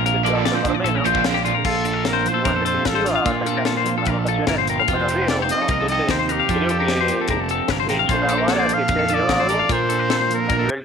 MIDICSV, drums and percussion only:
0, 0, Header, 1, 2, 480
1, 0, Start_track
1, 0, Key_signature, -2, "major"
1, 0, Tempo, 401606
1, 63, Time_signature, 4, 2, 24, 8
1, 12792, End_track
2, 0, Start_track
2, 0, Title_t, "Drums"
2, 73, Note_on_c, 9, 42, 74
2, 192, Note_off_c, 9, 42, 0
2, 313, Note_on_c, 9, 42, 53
2, 432, Note_off_c, 9, 42, 0
2, 544, Note_on_c, 9, 38, 94
2, 544, Note_on_c, 9, 42, 67
2, 664, Note_off_c, 9, 38, 0
2, 664, Note_off_c, 9, 42, 0
2, 777, Note_on_c, 9, 36, 89
2, 784, Note_on_c, 9, 42, 59
2, 896, Note_off_c, 9, 36, 0
2, 904, Note_off_c, 9, 42, 0
2, 1024, Note_on_c, 9, 42, 71
2, 1144, Note_off_c, 9, 42, 0
2, 1260, Note_on_c, 9, 42, 52
2, 1372, Note_on_c, 9, 36, 80
2, 1380, Note_off_c, 9, 42, 0
2, 1488, Note_on_c, 9, 38, 100
2, 1488, Note_on_c, 9, 42, 73
2, 1492, Note_off_c, 9, 36, 0
2, 1607, Note_off_c, 9, 38, 0
2, 1607, Note_off_c, 9, 42, 0
2, 1614, Note_on_c, 9, 38, 31
2, 1733, Note_off_c, 9, 38, 0
2, 1739, Note_on_c, 9, 42, 59
2, 1859, Note_off_c, 9, 42, 0
2, 1969, Note_on_c, 9, 36, 87
2, 1974, Note_on_c, 9, 49, 86
2, 2089, Note_off_c, 9, 36, 0
2, 2093, Note_off_c, 9, 49, 0
2, 2212, Note_on_c, 9, 42, 57
2, 2332, Note_off_c, 9, 42, 0
2, 2450, Note_on_c, 9, 38, 86
2, 2450, Note_on_c, 9, 42, 73
2, 2570, Note_off_c, 9, 38, 0
2, 2570, Note_off_c, 9, 42, 0
2, 2699, Note_on_c, 9, 42, 57
2, 2819, Note_off_c, 9, 42, 0
2, 2932, Note_on_c, 9, 36, 99
2, 2939, Note_on_c, 9, 42, 72
2, 3052, Note_off_c, 9, 36, 0
2, 3059, Note_off_c, 9, 42, 0
2, 3176, Note_on_c, 9, 42, 55
2, 3295, Note_off_c, 9, 42, 0
2, 3410, Note_on_c, 9, 38, 96
2, 3410, Note_on_c, 9, 42, 76
2, 3412, Note_on_c, 9, 36, 64
2, 3529, Note_off_c, 9, 38, 0
2, 3529, Note_off_c, 9, 42, 0
2, 3531, Note_off_c, 9, 36, 0
2, 3659, Note_on_c, 9, 38, 31
2, 3659, Note_on_c, 9, 42, 56
2, 3778, Note_off_c, 9, 38, 0
2, 3778, Note_off_c, 9, 42, 0
2, 3892, Note_on_c, 9, 42, 72
2, 3893, Note_on_c, 9, 36, 102
2, 4012, Note_off_c, 9, 42, 0
2, 4013, Note_off_c, 9, 36, 0
2, 4140, Note_on_c, 9, 42, 50
2, 4259, Note_off_c, 9, 42, 0
2, 4365, Note_on_c, 9, 38, 88
2, 4365, Note_on_c, 9, 42, 68
2, 4484, Note_off_c, 9, 38, 0
2, 4484, Note_off_c, 9, 42, 0
2, 4610, Note_on_c, 9, 42, 54
2, 4729, Note_off_c, 9, 42, 0
2, 4846, Note_on_c, 9, 42, 64
2, 4860, Note_on_c, 9, 36, 92
2, 4966, Note_off_c, 9, 42, 0
2, 4979, Note_off_c, 9, 36, 0
2, 5098, Note_on_c, 9, 42, 54
2, 5217, Note_off_c, 9, 42, 0
2, 5342, Note_on_c, 9, 38, 100
2, 5342, Note_on_c, 9, 42, 70
2, 5347, Note_on_c, 9, 36, 65
2, 5462, Note_off_c, 9, 38, 0
2, 5462, Note_off_c, 9, 42, 0
2, 5466, Note_off_c, 9, 36, 0
2, 5586, Note_on_c, 9, 42, 60
2, 5706, Note_off_c, 9, 42, 0
2, 5831, Note_on_c, 9, 42, 75
2, 5835, Note_on_c, 9, 36, 98
2, 5950, Note_off_c, 9, 42, 0
2, 5955, Note_off_c, 9, 36, 0
2, 6077, Note_on_c, 9, 42, 57
2, 6197, Note_off_c, 9, 42, 0
2, 6315, Note_on_c, 9, 38, 91
2, 6315, Note_on_c, 9, 42, 68
2, 6434, Note_off_c, 9, 38, 0
2, 6434, Note_off_c, 9, 42, 0
2, 6563, Note_on_c, 9, 42, 65
2, 6683, Note_off_c, 9, 42, 0
2, 6792, Note_on_c, 9, 42, 72
2, 6798, Note_on_c, 9, 36, 101
2, 6911, Note_off_c, 9, 42, 0
2, 6917, Note_off_c, 9, 36, 0
2, 7032, Note_on_c, 9, 42, 53
2, 7151, Note_off_c, 9, 42, 0
2, 7274, Note_on_c, 9, 36, 66
2, 7275, Note_on_c, 9, 38, 87
2, 7275, Note_on_c, 9, 42, 77
2, 7393, Note_off_c, 9, 36, 0
2, 7394, Note_off_c, 9, 38, 0
2, 7394, Note_off_c, 9, 42, 0
2, 7519, Note_on_c, 9, 42, 57
2, 7638, Note_off_c, 9, 42, 0
2, 7756, Note_on_c, 9, 36, 91
2, 7760, Note_on_c, 9, 42, 78
2, 7876, Note_off_c, 9, 36, 0
2, 7880, Note_off_c, 9, 42, 0
2, 7995, Note_on_c, 9, 42, 51
2, 8115, Note_off_c, 9, 42, 0
2, 8228, Note_on_c, 9, 38, 82
2, 8228, Note_on_c, 9, 42, 64
2, 8348, Note_off_c, 9, 38, 0
2, 8348, Note_off_c, 9, 42, 0
2, 8465, Note_on_c, 9, 42, 52
2, 8585, Note_off_c, 9, 42, 0
2, 8696, Note_on_c, 9, 42, 71
2, 8707, Note_on_c, 9, 36, 91
2, 8816, Note_off_c, 9, 42, 0
2, 8827, Note_off_c, 9, 36, 0
2, 8951, Note_on_c, 9, 42, 52
2, 9070, Note_off_c, 9, 42, 0
2, 9184, Note_on_c, 9, 38, 99
2, 9184, Note_on_c, 9, 42, 68
2, 9188, Note_on_c, 9, 36, 71
2, 9303, Note_off_c, 9, 38, 0
2, 9303, Note_off_c, 9, 42, 0
2, 9307, Note_off_c, 9, 36, 0
2, 9428, Note_on_c, 9, 38, 32
2, 9428, Note_on_c, 9, 42, 52
2, 9548, Note_off_c, 9, 38, 0
2, 9548, Note_off_c, 9, 42, 0
2, 9669, Note_on_c, 9, 36, 98
2, 9670, Note_on_c, 9, 42, 81
2, 9789, Note_off_c, 9, 36, 0
2, 9790, Note_off_c, 9, 42, 0
2, 9904, Note_on_c, 9, 42, 57
2, 10023, Note_off_c, 9, 42, 0
2, 10136, Note_on_c, 9, 38, 93
2, 10136, Note_on_c, 9, 42, 71
2, 10255, Note_off_c, 9, 38, 0
2, 10255, Note_off_c, 9, 42, 0
2, 10386, Note_on_c, 9, 42, 66
2, 10506, Note_off_c, 9, 42, 0
2, 10615, Note_on_c, 9, 42, 74
2, 10624, Note_on_c, 9, 36, 99
2, 10734, Note_off_c, 9, 42, 0
2, 10744, Note_off_c, 9, 36, 0
2, 10858, Note_on_c, 9, 42, 62
2, 10977, Note_off_c, 9, 42, 0
2, 11104, Note_on_c, 9, 36, 67
2, 11106, Note_on_c, 9, 38, 95
2, 11106, Note_on_c, 9, 42, 79
2, 11224, Note_off_c, 9, 36, 0
2, 11225, Note_off_c, 9, 38, 0
2, 11225, Note_off_c, 9, 42, 0
2, 11341, Note_on_c, 9, 42, 63
2, 11460, Note_off_c, 9, 42, 0
2, 11586, Note_on_c, 9, 36, 107
2, 11591, Note_on_c, 9, 42, 79
2, 11706, Note_off_c, 9, 36, 0
2, 11710, Note_off_c, 9, 42, 0
2, 11830, Note_on_c, 9, 42, 58
2, 11950, Note_off_c, 9, 42, 0
2, 12072, Note_on_c, 9, 38, 97
2, 12072, Note_on_c, 9, 42, 64
2, 12192, Note_off_c, 9, 38, 0
2, 12192, Note_off_c, 9, 42, 0
2, 12319, Note_on_c, 9, 42, 60
2, 12439, Note_off_c, 9, 42, 0
2, 12546, Note_on_c, 9, 36, 105
2, 12546, Note_on_c, 9, 42, 73
2, 12666, Note_off_c, 9, 36, 0
2, 12666, Note_off_c, 9, 42, 0
2, 12792, End_track
0, 0, End_of_file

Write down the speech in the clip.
gente se va a enfermar menos, este, y bueno, en definitiva terminás pasando unas vacaciones con menos riesgo, ¿no? Entonces creo que es una vara que se ha elevado a nivel